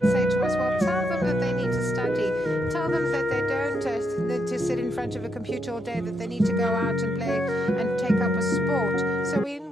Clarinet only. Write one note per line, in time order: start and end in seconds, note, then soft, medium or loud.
0.00 0.44 B4 medium
0.43 0.83 D#5 medium
0.81 1.24 C#5 medium
1.22 1.65 B4 medium
1.64 2.08 A#4 medium
2.06 2.47 B4 medium
2.46 2.87 A#4 medium
2.88 3.76 A#4 medium
3.75 5.49 G#4 medium
6.40 7.21 A#4 medium
7.26 7.50 C#5 medium
7.48 7.70 A#4 medium
7.69 8.11 B4 medium
8.10 9.38 A#4 medium
9.36 9.44 G#4 medium